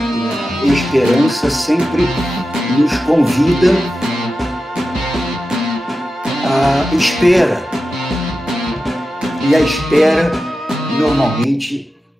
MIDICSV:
0, 0, Header, 1, 4, 480
1, 0, Start_track
1, 0, Tempo, 371058
1, 890, Time_signature, 4, 2, 24, 8
1, 14800, End_track
2, 0, Start_track
2, 0, Title_t, "Transistor combo organ"
2, 0, Program_c, 0, 18
2, 0, Note_on_c, 0, 63, 78
2, 0, Note_on_c, 0, 70, 75
2, 0, Note_on_c, 0, 75, 90
2, 828, Note_off_c, 0, 63, 0
2, 835, Note_off_c, 0, 70, 0
2, 839, Note_off_c, 0, 75, 0
2, 902, Note_on_c, 0, 65, 75
2, 908, Note_on_c, 0, 69, 72
2, 918, Note_on_c, 0, 72, 91
2, 4684, Note_off_c, 0, 65, 0
2, 4687, Note_off_c, 0, 69, 0
2, 4692, Note_off_c, 0, 72, 0
2, 4732, Note_on_c, 0, 65, 77
2, 4732, Note_on_c, 0, 69, 78
2, 4734, Note_on_c, 0, 72, 87
2, 8520, Note_off_c, 0, 65, 0
2, 8520, Note_off_c, 0, 69, 0
2, 8521, Note_off_c, 0, 72, 0
2, 8581, Note_on_c, 0, 65, 78
2, 8592, Note_on_c, 0, 69, 68
2, 8604, Note_on_c, 0, 72, 83
2, 12367, Note_off_c, 0, 65, 0
2, 12372, Note_off_c, 0, 69, 0
2, 12378, Note_off_c, 0, 72, 0
2, 12414, Note_on_c, 0, 63, 79
2, 12421, Note_on_c, 0, 70, 72
2, 12430, Note_on_c, 0, 75, 90
2, 14800, Note_off_c, 0, 63, 0
2, 14800, Note_off_c, 0, 70, 0
2, 14800, Note_off_c, 0, 75, 0
2, 14800, End_track
3, 0, Start_track
3, 0, Title_t, "Distorted electric guitar"
3, 0, Program_c, 1, 30
3, 0, Note_on_c, 1, 58, 85
3, 0, Note_on_c, 1, 70, 101
3, 399, Note_off_c, 1, 58, 0
3, 404, Note_on_c, 1, 55, 82
3, 406, Note_off_c, 1, 70, 0
3, 417, Note_on_c, 1, 67, 90
3, 870, Note_on_c, 1, 41, 96
3, 878, Note_off_c, 1, 55, 0
3, 883, Note_on_c, 1, 53, 112
3, 887, Note_off_c, 1, 67, 0
3, 1108, Note_off_c, 1, 41, 0
3, 1120, Note_off_c, 1, 53, 0
3, 1124, Note_on_c, 1, 41, 79
3, 1320, Note_off_c, 1, 41, 0
3, 1353, Note_on_c, 1, 46, 85
3, 1369, Note_on_c, 1, 58, 95
3, 1595, Note_off_c, 1, 46, 0
3, 1603, Note_off_c, 1, 58, 0
3, 2339, Note_on_c, 1, 41, 72
3, 2527, Note_off_c, 1, 41, 0
3, 2569, Note_on_c, 1, 48, 97
3, 2582, Note_on_c, 1, 60, 103
3, 2803, Note_off_c, 1, 48, 0
3, 2810, Note_off_c, 1, 60, 0
3, 2814, Note_on_c, 1, 41, 89
3, 2819, Note_on_c, 1, 53, 101
3, 3046, Note_off_c, 1, 41, 0
3, 3048, Note_off_c, 1, 53, 0
3, 3067, Note_on_c, 1, 41, 79
3, 3251, Note_off_c, 1, 41, 0
3, 3295, Note_on_c, 1, 46, 108
3, 3307, Note_on_c, 1, 58, 97
3, 3526, Note_off_c, 1, 46, 0
3, 3532, Note_off_c, 1, 58, 0
3, 4267, Note_on_c, 1, 41, 71
3, 4451, Note_off_c, 1, 41, 0
3, 4485, Note_on_c, 1, 48, 103
3, 4500, Note_on_c, 1, 60, 108
3, 4720, Note_off_c, 1, 48, 0
3, 4725, Note_on_c, 1, 41, 104
3, 4728, Note_off_c, 1, 60, 0
3, 4734, Note_on_c, 1, 53, 100
3, 4948, Note_off_c, 1, 41, 0
3, 4964, Note_on_c, 1, 41, 80
3, 4965, Note_off_c, 1, 53, 0
3, 5159, Note_off_c, 1, 41, 0
3, 5207, Note_on_c, 1, 46, 96
3, 5216, Note_on_c, 1, 58, 109
3, 5441, Note_off_c, 1, 46, 0
3, 5446, Note_off_c, 1, 58, 0
3, 6162, Note_on_c, 1, 41, 70
3, 6358, Note_off_c, 1, 41, 0
3, 6397, Note_on_c, 1, 48, 103
3, 6414, Note_on_c, 1, 60, 105
3, 6636, Note_off_c, 1, 48, 0
3, 6645, Note_off_c, 1, 60, 0
3, 6652, Note_on_c, 1, 41, 87
3, 6670, Note_on_c, 1, 53, 98
3, 6883, Note_off_c, 1, 41, 0
3, 6893, Note_off_c, 1, 53, 0
3, 6903, Note_on_c, 1, 41, 80
3, 7089, Note_off_c, 1, 41, 0
3, 7141, Note_on_c, 1, 46, 89
3, 7153, Note_on_c, 1, 58, 105
3, 7368, Note_off_c, 1, 46, 0
3, 7374, Note_off_c, 1, 58, 0
3, 8109, Note_on_c, 1, 50, 87
3, 8117, Note_on_c, 1, 62, 102
3, 8573, Note_off_c, 1, 50, 0
3, 8577, Note_off_c, 1, 62, 0
3, 8588, Note_on_c, 1, 41, 95
3, 8592, Note_on_c, 1, 53, 100
3, 8813, Note_off_c, 1, 41, 0
3, 8815, Note_off_c, 1, 53, 0
3, 8831, Note_on_c, 1, 41, 74
3, 9014, Note_off_c, 1, 41, 0
3, 9054, Note_on_c, 1, 46, 86
3, 9074, Note_on_c, 1, 58, 98
3, 9286, Note_off_c, 1, 46, 0
3, 9296, Note_off_c, 1, 58, 0
3, 10027, Note_on_c, 1, 41, 65
3, 10212, Note_off_c, 1, 41, 0
3, 10249, Note_on_c, 1, 48, 96
3, 10258, Note_on_c, 1, 60, 95
3, 10484, Note_off_c, 1, 48, 0
3, 10487, Note_on_c, 1, 41, 89
3, 10489, Note_off_c, 1, 60, 0
3, 10502, Note_on_c, 1, 53, 114
3, 10720, Note_off_c, 1, 41, 0
3, 10731, Note_off_c, 1, 53, 0
3, 10735, Note_on_c, 1, 41, 75
3, 10927, Note_off_c, 1, 41, 0
3, 10970, Note_on_c, 1, 46, 101
3, 10979, Note_on_c, 1, 58, 103
3, 11205, Note_off_c, 1, 46, 0
3, 11210, Note_off_c, 1, 58, 0
3, 11946, Note_on_c, 1, 41, 76
3, 12132, Note_off_c, 1, 41, 0
3, 12170, Note_on_c, 1, 48, 98
3, 12186, Note_on_c, 1, 60, 111
3, 12404, Note_off_c, 1, 48, 0
3, 12410, Note_on_c, 1, 51, 100
3, 12412, Note_off_c, 1, 60, 0
3, 12423, Note_on_c, 1, 63, 109
3, 12644, Note_off_c, 1, 51, 0
3, 12650, Note_off_c, 1, 63, 0
3, 12660, Note_on_c, 1, 51, 77
3, 12848, Note_off_c, 1, 51, 0
3, 12891, Note_on_c, 1, 55, 96
3, 12904, Note_on_c, 1, 67, 108
3, 13124, Note_off_c, 1, 55, 0
3, 13131, Note_off_c, 1, 67, 0
3, 13858, Note_on_c, 1, 51, 71
3, 14045, Note_off_c, 1, 51, 0
3, 14090, Note_on_c, 1, 58, 90
3, 14098, Note_on_c, 1, 70, 110
3, 14318, Note_on_c, 1, 51, 94
3, 14321, Note_off_c, 1, 58, 0
3, 14325, Note_off_c, 1, 70, 0
3, 14325, Note_on_c, 1, 63, 106
3, 14525, Note_off_c, 1, 51, 0
3, 14540, Note_on_c, 1, 51, 79
3, 14558, Note_off_c, 1, 63, 0
3, 14745, Note_off_c, 1, 51, 0
3, 14800, End_track
4, 0, Start_track
4, 0, Title_t, "Drums"
4, 403, Note_on_c, 9, 38, 66
4, 412, Note_on_c, 9, 39, 89
4, 533, Note_off_c, 9, 38, 0
4, 542, Note_off_c, 9, 39, 0
4, 637, Note_on_c, 9, 43, 82
4, 766, Note_off_c, 9, 43, 0
4, 883, Note_on_c, 9, 38, 111
4, 887, Note_on_c, 9, 49, 113
4, 887, Note_on_c, 9, 57, 59
4, 889, Note_on_c, 9, 36, 106
4, 1012, Note_off_c, 9, 38, 0
4, 1016, Note_off_c, 9, 49, 0
4, 1016, Note_off_c, 9, 57, 0
4, 1018, Note_off_c, 9, 36, 0
4, 1368, Note_on_c, 9, 38, 114
4, 1372, Note_on_c, 9, 57, 61
4, 1376, Note_on_c, 9, 39, 107
4, 1498, Note_off_c, 9, 38, 0
4, 1502, Note_off_c, 9, 57, 0
4, 1505, Note_off_c, 9, 39, 0
4, 1848, Note_on_c, 9, 38, 119
4, 1852, Note_on_c, 9, 57, 65
4, 1854, Note_on_c, 9, 36, 112
4, 1977, Note_off_c, 9, 38, 0
4, 1981, Note_off_c, 9, 57, 0
4, 1983, Note_off_c, 9, 36, 0
4, 2327, Note_on_c, 9, 38, 111
4, 2331, Note_on_c, 9, 57, 67
4, 2336, Note_on_c, 9, 39, 103
4, 2456, Note_off_c, 9, 38, 0
4, 2460, Note_off_c, 9, 57, 0
4, 2466, Note_off_c, 9, 39, 0
4, 2572, Note_on_c, 9, 36, 109
4, 2701, Note_off_c, 9, 36, 0
4, 2809, Note_on_c, 9, 38, 113
4, 2813, Note_on_c, 9, 57, 66
4, 2814, Note_on_c, 9, 36, 104
4, 2938, Note_off_c, 9, 38, 0
4, 2942, Note_off_c, 9, 57, 0
4, 2944, Note_off_c, 9, 36, 0
4, 3291, Note_on_c, 9, 38, 112
4, 3295, Note_on_c, 9, 57, 70
4, 3296, Note_on_c, 9, 39, 111
4, 3420, Note_off_c, 9, 38, 0
4, 3424, Note_off_c, 9, 57, 0
4, 3426, Note_off_c, 9, 39, 0
4, 3772, Note_on_c, 9, 38, 122
4, 3773, Note_on_c, 9, 36, 110
4, 3776, Note_on_c, 9, 57, 67
4, 3902, Note_off_c, 9, 38, 0
4, 3903, Note_off_c, 9, 36, 0
4, 3906, Note_off_c, 9, 57, 0
4, 4242, Note_on_c, 9, 38, 120
4, 4244, Note_on_c, 9, 39, 94
4, 4245, Note_on_c, 9, 57, 65
4, 4371, Note_off_c, 9, 38, 0
4, 4373, Note_off_c, 9, 39, 0
4, 4375, Note_off_c, 9, 57, 0
4, 4491, Note_on_c, 9, 36, 104
4, 4620, Note_off_c, 9, 36, 0
4, 4730, Note_on_c, 9, 38, 105
4, 4731, Note_on_c, 9, 36, 96
4, 4734, Note_on_c, 9, 57, 56
4, 4859, Note_off_c, 9, 38, 0
4, 4860, Note_off_c, 9, 36, 0
4, 4863, Note_off_c, 9, 57, 0
4, 5202, Note_on_c, 9, 38, 108
4, 5206, Note_on_c, 9, 57, 65
4, 5211, Note_on_c, 9, 39, 97
4, 5331, Note_off_c, 9, 38, 0
4, 5335, Note_off_c, 9, 57, 0
4, 5340, Note_off_c, 9, 39, 0
4, 5683, Note_on_c, 9, 38, 121
4, 5687, Note_on_c, 9, 36, 109
4, 5687, Note_on_c, 9, 57, 64
4, 5812, Note_off_c, 9, 38, 0
4, 5816, Note_off_c, 9, 36, 0
4, 5816, Note_off_c, 9, 57, 0
4, 6166, Note_on_c, 9, 38, 122
4, 6167, Note_on_c, 9, 39, 88
4, 6169, Note_on_c, 9, 57, 65
4, 6295, Note_off_c, 9, 38, 0
4, 6297, Note_off_c, 9, 39, 0
4, 6299, Note_off_c, 9, 57, 0
4, 6409, Note_on_c, 9, 36, 107
4, 6538, Note_off_c, 9, 36, 0
4, 6650, Note_on_c, 9, 36, 106
4, 6652, Note_on_c, 9, 38, 118
4, 6656, Note_on_c, 9, 57, 66
4, 6780, Note_off_c, 9, 36, 0
4, 6781, Note_off_c, 9, 38, 0
4, 6785, Note_off_c, 9, 57, 0
4, 7126, Note_on_c, 9, 38, 121
4, 7129, Note_on_c, 9, 39, 92
4, 7130, Note_on_c, 9, 57, 70
4, 7255, Note_off_c, 9, 38, 0
4, 7259, Note_off_c, 9, 39, 0
4, 7259, Note_off_c, 9, 57, 0
4, 7605, Note_on_c, 9, 38, 70
4, 7734, Note_off_c, 9, 38, 0
4, 8082, Note_on_c, 9, 39, 86
4, 8086, Note_on_c, 9, 38, 105
4, 8211, Note_off_c, 9, 39, 0
4, 8216, Note_off_c, 9, 38, 0
4, 8333, Note_on_c, 9, 38, 92
4, 8463, Note_off_c, 9, 38, 0
4, 8568, Note_on_c, 9, 38, 101
4, 8571, Note_on_c, 9, 49, 113
4, 8571, Note_on_c, 9, 57, 57
4, 8572, Note_on_c, 9, 36, 102
4, 8697, Note_off_c, 9, 38, 0
4, 8701, Note_off_c, 9, 49, 0
4, 8701, Note_off_c, 9, 57, 0
4, 8702, Note_off_c, 9, 36, 0
4, 8811, Note_on_c, 9, 36, 78
4, 8940, Note_off_c, 9, 36, 0
4, 9040, Note_on_c, 9, 38, 112
4, 9044, Note_on_c, 9, 57, 60
4, 9047, Note_on_c, 9, 39, 94
4, 9170, Note_off_c, 9, 38, 0
4, 9173, Note_off_c, 9, 57, 0
4, 9176, Note_off_c, 9, 39, 0
4, 9287, Note_on_c, 9, 36, 78
4, 9407, Note_off_c, 9, 36, 0
4, 9407, Note_on_c, 9, 36, 79
4, 9524, Note_on_c, 9, 38, 107
4, 9528, Note_off_c, 9, 36, 0
4, 9528, Note_on_c, 9, 36, 99
4, 9528, Note_on_c, 9, 57, 62
4, 9653, Note_off_c, 9, 38, 0
4, 9657, Note_off_c, 9, 36, 0
4, 9657, Note_off_c, 9, 57, 0
4, 9995, Note_on_c, 9, 38, 118
4, 9999, Note_on_c, 9, 57, 66
4, 10003, Note_on_c, 9, 39, 80
4, 10124, Note_off_c, 9, 38, 0
4, 10128, Note_off_c, 9, 57, 0
4, 10133, Note_off_c, 9, 39, 0
4, 10485, Note_on_c, 9, 38, 107
4, 10487, Note_on_c, 9, 36, 100
4, 10489, Note_on_c, 9, 57, 59
4, 10615, Note_off_c, 9, 38, 0
4, 10617, Note_off_c, 9, 36, 0
4, 10619, Note_off_c, 9, 57, 0
4, 10728, Note_on_c, 9, 36, 77
4, 10857, Note_off_c, 9, 36, 0
4, 10964, Note_on_c, 9, 38, 110
4, 10968, Note_on_c, 9, 57, 66
4, 10974, Note_on_c, 9, 39, 85
4, 11094, Note_off_c, 9, 38, 0
4, 11098, Note_off_c, 9, 57, 0
4, 11103, Note_off_c, 9, 39, 0
4, 11213, Note_on_c, 9, 36, 73
4, 11335, Note_off_c, 9, 36, 0
4, 11335, Note_on_c, 9, 36, 78
4, 11454, Note_off_c, 9, 36, 0
4, 11454, Note_on_c, 9, 36, 97
4, 11457, Note_on_c, 9, 38, 119
4, 11461, Note_on_c, 9, 57, 67
4, 11584, Note_off_c, 9, 36, 0
4, 11586, Note_off_c, 9, 38, 0
4, 11590, Note_off_c, 9, 57, 0
4, 11932, Note_on_c, 9, 39, 85
4, 11937, Note_on_c, 9, 38, 115
4, 11941, Note_on_c, 9, 57, 63
4, 12061, Note_off_c, 9, 39, 0
4, 12066, Note_off_c, 9, 38, 0
4, 12070, Note_off_c, 9, 57, 0
4, 12416, Note_on_c, 9, 36, 108
4, 12419, Note_on_c, 9, 38, 101
4, 12422, Note_on_c, 9, 57, 56
4, 12546, Note_off_c, 9, 36, 0
4, 12548, Note_off_c, 9, 38, 0
4, 12552, Note_off_c, 9, 57, 0
4, 12653, Note_on_c, 9, 36, 81
4, 12783, Note_off_c, 9, 36, 0
4, 12876, Note_on_c, 9, 38, 112
4, 12880, Note_on_c, 9, 57, 60
4, 12882, Note_on_c, 9, 39, 92
4, 13005, Note_off_c, 9, 38, 0
4, 13009, Note_off_c, 9, 57, 0
4, 13011, Note_off_c, 9, 39, 0
4, 13130, Note_on_c, 9, 36, 78
4, 13248, Note_off_c, 9, 36, 0
4, 13248, Note_on_c, 9, 36, 82
4, 13356, Note_on_c, 9, 38, 119
4, 13360, Note_on_c, 9, 57, 65
4, 13366, Note_off_c, 9, 36, 0
4, 13366, Note_on_c, 9, 36, 101
4, 13486, Note_off_c, 9, 38, 0
4, 13489, Note_off_c, 9, 57, 0
4, 13495, Note_off_c, 9, 36, 0
4, 13832, Note_on_c, 9, 38, 116
4, 13836, Note_on_c, 9, 57, 66
4, 13848, Note_on_c, 9, 39, 91
4, 13961, Note_off_c, 9, 38, 0
4, 13965, Note_off_c, 9, 57, 0
4, 13977, Note_off_c, 9, 39, 0
4, 14314, Note_on_c, 9, 38, 103
4, 14318, Note_on_c, 9, 57, 62
4, 14319, Note_on_c, 9, 36, 110
4, 14444, Note_off_c, 9, 38, 0
4, 14447, Note_off_c, 9, 57, 0
4, 14448, Note_off_c, 9, 36, 0
4, 14800, End_track
0, 0, End_of_file